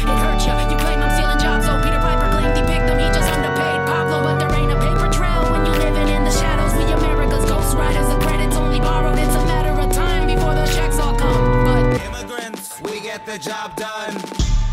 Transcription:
0.00 1.58 D1 medium
0.00 1.58 D2 medium
0.07 0.24 A2 medium
0.07 1.20 D5 medium
0.07 1.20 F#5 medium
0.07 1.20 A5 loud
0.27 0.44 F#3 medium
0.46 0.63 D4 medium
0.65 0.83 A3 medium
0.86 1.03 A2 medium
1.05 1.22 F#3 soft
1.23 1.41 D4 medium
1.23 1.56 F#5 loud
1.43 1.59 A3 medium
1.62 3.15 E1 medium
1.62 3.15 E2 medium
1.62 2.38 E5 medium
1.62 2.38 A5 loud
1.83 2.00 E3 medium
2.03 2.20 B3 medium
2.23 2.40 G3 medium
2.42 2.59 B2 medium
2.42 3.18 B4 medium
2.42 3.18 E5 medium
2.42 3.17 G5 medium
2.61 2.78 E3 medium
2.81 2.98 B3 medium
3.00 3.16 G3 medium
3.20 4.72 F#1 medium
3.20 4.72 F#2 medium
3.20 4.33 A#4 medium
3.20 4.33 C#5 medium
3.20 4.33 F#5 loud
3.40 3.56 C#3 soft
3.58 3.75 F#4 medium
3.77 3.95 A#3 soft
3.97 4.15 F#3 soft
4.16 4.34 C#3 medium
4.36 4.53 F#4 medium
4.36 4.69 D5 loud
4.55 4.72 A#3 soft
4.74 6.28 G1 medium
4.74 6.28 G2 medium
4.74 5.51 E5 medium
4.95 5.12 G3 soft
5.15 5.32 D4 soft
5.34 5.51 B3 medium
5.55 5.72 D3 soft
5.55 5.92 D4 medium
5.55 6.31 G4 medium
5.55 6.31 B4 loud
5.74 5.92 G3 medium
5.94 6.11 D4 medium
6.14 6.30 B3 soft
6.33 7.90 E1 medium
6.33 7.90 E2 medium
6.33 6.67 E4 medium
6.33 6.67 G4 medium
6.33 6.67 C#5 medium
6.53 6.70 G3 soft
6.73 7.51 C#4 medium
6.73 7.51 E4 medium
6.73 7.51 A4 medium
6.93 7.10 B3 soft
7.12 7.30 B2 soft
7.34 7.51 G3 soft
7.53 7.71 C#4 soft
7.53 7.88 G4 medium
7.75 7.91 B3 soft
7.96 9.55 F#1 medium
7.96 9.55 F#2 medium
7.96 8.56 B3 medium
7.96 8.35 D4 medium
7.96 8.74 G4 medium
8.16 8.34 F#3 soft
8.37 8.54 D4 soft
8.58 8.75 B3 soft
8.77 8.95 D3 soft
8.77 9.37 B3 soft
8.77 9.16 D4 soft
8.77 10.77 F#4 medium
8.98 9.15 F#3 soft
9.18 9.36 D4 soft
9.39 9.56 B3 soft
9.59 10.38 F#1 medium
9.59 10.38 F#2 medium
9.79 9.97 F#3 soft
10.00 10.18 C#4 soft
10.20 10.37 A#3 soft
10.39 10.58 C#3 soft
10.39 11.18 A#4 medium
10.61 10.79 F#3 soft
10.81 10.99 C#4 soft
11.01 11.18 A#3 soft
11.21 11.97 B1 medium
11.21 11.97 B2 medium
11.21 11.97 B3 soft
11.21 11.97 D4 soft
11.21 11.97 B4 medium

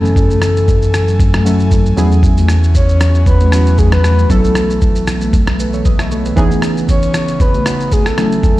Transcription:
0.00 1.93 F#2 medium
0.00 1.93 E3 medium
0.00 0.73 F#3 medium
0.00 1.95 F#3 medium
0.00 0.73 A3 medium
0.00 0.74 C#4 medium
0.00 0.74 E4 medium
0.00 0.16 A4 loud
0.00 1.95 A4 medium
0.00 0.74 G#5 medium
0.00 4.26 G#5 medium
0.05 shaker medium
0.16 1.16 A4 medium
0.16 kick loud
0.16 shaker medium
0.30 high conga medium
0.30 shaker medium
0.42 cross-stick medium
0.42 shaker loud
0.57 shaker medium
0.68 kick loud
0.68 shaker medium
0.82 shaker medium
0.94 cross-stick loud
0.94 low conga medium
0.94 shaker medium
1.08 shaker medium
1.20 kick loud
1.20 low conga medium
1.20 shaker medium
1.34 cross-stick loud
1.34 high conga medium
1.34 shaker soft
1.45 1.88 F#3 medium
1.45 1.88 A3 medium
1.45 1.88 C#4 medium
1.45 1.88 E4 medium
1.45 1.89 A4 medium
1.45 shaker loud
1.60 shaker medium
1.71 kick medium
1.71 high conga medium
1.71 low conga medium
1.71 shaker medium
1.86 shaker soft
1.97 4.26 E2 medium
1.97 4.28 E3 medium
1.97 2.80 F#3 medium
1.97 2.80 B3 medium
1.97 4.28 C#4 medium
1.97 2.81 C#4 medium
1.97 2.81 E4 medium
1.97 4.27 F#4 medium
1.97 2.81 G#4 loud
1.97 high conga medium
1.97 low conga medium
1.97 shaker medium
2.12 shaker medium
2.23 kick loud
2.23 shaker medium
2.37 high conga medium
2.37 shaker medium
2.48 cross-stick medium
2.48 shaker loud
2.63 shaker medium
2.75 3.23 C#5 loud
2.75 kick medium
2.75 shaker medium
2.89 shaker medium
3.00 cross-stick medium
3.00 low conga medium
3.00 shaker medium
3.14 shaker medium
3.26 3.80 B4 loud
3.26 kick loud
3.26 low conga medium
3.26 shaker medium
3.40 high conga medium
3.40 shaker soft
3.52 4.15 F#3 medium
3.52 4.15 B3 medium
3.52 4.16 C#4 medium
3.52 4.16 E4 medium
3.52 4.16 F#4 medium
3.52 cross-stick loud
3.52 shaker loud
3.66 shaker medium
3.78 3.92 G#4 medium
3.78 kick medium
3.78 high conga medium
3.78 low conga medium
3.78 shaker medium
3.92 4.32 B4 loud
3.92 cross-stick medium
3.92 shaker soft
4.04 cross-stick loud
4.04 high conga medium
4.04 low conga medium
4.04 shaker medium
4.18 shaker medium
4.29 6.33 B1 medium
4.29 8.60 E3 medium
4.29 5.13 F#3 medium
4.29 5.13 A3 medium
4.29 6.35 A3 medium
4.29 6.35 B3 medium
4.29 5.13 B3 medium
4.29 5.14 E4 medium
4.29 5.33 A4 medium
4.29 5.14 A4 loud
4.29 kick loud
4.29 shaker medium
4.44 high conga medium
4.44 shaker medium
4.55 cross-stick medium
4.55 shaker loud
4.70 shaker medium
4.81 kick loud
4.81 shaker medium
4.95 shaker medium
5.07 cross-stick loud
5.07 low conga medium
5.07 shaker medium
5.21 high conga medium
5.21 shaker medium
5.33 kick loud
5.33 low conga medium
5.33 shaker medium
5.47 cross-stick loud
5.47 high conga medium
5.47 shaker soft
5.59 5.73 G#4 soft
5.59 5.73 B4 medium
5.59 shaker loud
5.73 5.85 A4 medium
5.73 5.85 C#5 medium
5.73 shaker medium
5.85 5.99 B4 medium
5.85 5.99 D#5 medium
5.85 kick medium
5.85 high conga medium
5.85 shaker medium
5.99 6.10 C#5 medium
5.99 6.11 E5 medium
5.99 cross-stick medium
5.99 shaker soft
6.11 6.25 A4 medium
6.11 6.25 C#5 medium
6.11 high conga medium
6.11 low conga medium
6.11 shaker medium
6.25 6.37 G#4 soft
6.25 6.50 B4 medium
6.25 shaker medium
6.36 8.16 C#3 medium
6.36 7.20 E3 loud
6.36 7.20 B3 loud
6.36 8.16 B3 medium
6.36 7.20 C#4 loud
6.36 8.16 D#4 medium
6.36 7.20 D#4 loud
6.36 7.21 G#4 loud
6.36 kick loud
6.36 shaker medium
6.51 high conga medium
6.51 shaker medium
6.62 cross-stick medium
6.62 shaker loud
6.77 shaker medium
6.88 7.43 C#5 loud
6.88 kick medium
6.88 shaker medium
7.02 shaker medium
7.14 cross-stick loud
7.14 low conga medium
7.14 shaker medium
7.28 shaker medium
7.40 7.94 B4 loud
7.40 kick loud
7.40 low conga medium
7.40 shaker medium
7.54 high conga medium
7.54 shaker soft
7.65 8.17 E3 medium
7.65 8.18 B3 medium
7.65 8.17 C#4 medium
7.65 8.18 D#4 medium
7.65 8.18 F#4 medium
7.65 cross-stick loud
7.65 shaker loud
7.80 shaker medium
7.91 8.08 G#4 loud
7.91 kick medium
7.91 high conga medium
7.91 low conga medium
7.91 shaker medium
8.06 8.44 A4 loud
8.06 cross-stick medium
8.06 shaker medium
8.17 8.60 F#3 medium
8.17 8.60 A3 medium
8.17 8.60 C#4 medium
8.17 8.60 E4 medium
8.17 8.60 A4 medium
8.17 8.60 G#5 medium
8.17 cross-stick loud
8.17 high conga medium
8.17 low conga medium
8.17 shaker medium
8.32 shaker medium
8.43 8.60 A4 loud
8.43 kick loud
8.43 shaker medium

